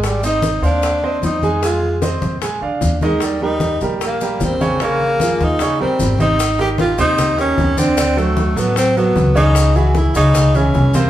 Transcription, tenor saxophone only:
0.05 G3
0.26 D#4
0.65 D4
1.25 D#4
1.65 F4
3.04 G#3
3.23 G3
3.44 D#4
4.06 A#3
4.44 C4
4.83 A#3
5.44 D#4
5.81 C4
6.21 D#4
6.61 G4
6.81 F4
7.00 D#4
7.40 C#4
7.79 C4
8.19 A3
8.59 B3
8.78 C4
8.98 B3
9.37 D#4
9.77 F#4
9.97 E4
10.17 D#4
10.56 C#4
10.96 A#3

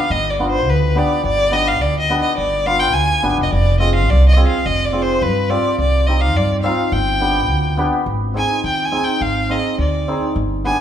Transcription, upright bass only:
0.10 G1
0.67 D2
1.24 G1
1.81 D2
2.38 G1
2.95 D2
3.24 G1
3.38 F1
3.53 F1
4.09 C2
4.66 F1
5.22 G2
5.79 C2
6.36 G2
6.92 G1
7.50 D2
8.06 G#1
8.64 D#2
9.21 G#1
9.78 D2
10.36 G1

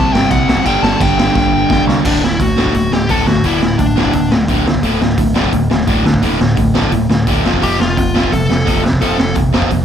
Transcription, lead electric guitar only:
Already playing: A5
0.13 G5
0.32 F#5
0.66 G5
0.83 A5
1.02 G5
2.07 D4
2.24 E4
2.41 F#4
2.75 F#4
2.93 G4
3.10 A4
3.27 F#4
3.45 E4
3.79 D4
7.63 G4
7.81 F4
8.32 A4
9.02 A4

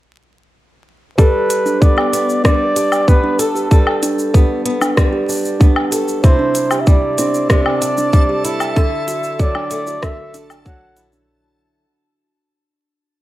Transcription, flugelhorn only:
1.18 B4
1.81 D5
2.44 D5
3.08 B4
3.40 A4
6.23 C5
6.80 E5
6.87 D5
7.51 D5
8.45 E5
9.40 D5
10.03 E5
10.67 F#5

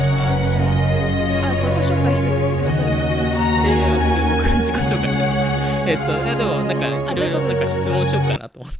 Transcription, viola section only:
Already playing: C#5
0.29 B4
0.61 A#4
0.94 G#4
1.29 C#5
1.62 B4
1.95 A#4
2.29 G#4
2.65 F#4
3.68 A#4
4.78 C#5
5.95 F5
6.36 D#5
6.76 C#5
7.15 A#4
8.22 G#4

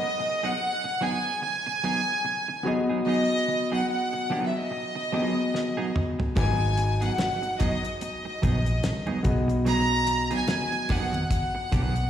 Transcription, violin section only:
Already playing: D#5
0.44 F#5
1.02 G#5
1.43 G#5
3.08 D#5
3.73 F#5
3.91 F#5
4.48 E5
4.56 D#5
6.38 G#5
7.03 F#5
7.62 D#5
8.03 D#5
9.68 A#5
10.33 G#5
10.92 F#5
11.33 F#5

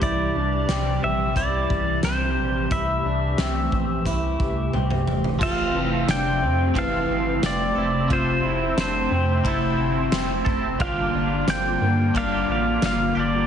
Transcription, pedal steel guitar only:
0.03 D5
1.04 E5
1.37 D5
2.05 C5
2.72 E5
5.43 F5
6.11 G5
6.78 F5
7.46 D5
8.13 C5
8.81 C5
10.81 F5
11.50 G5
12.17 F5
12.52 F5
12.86 F5
13.19 D5

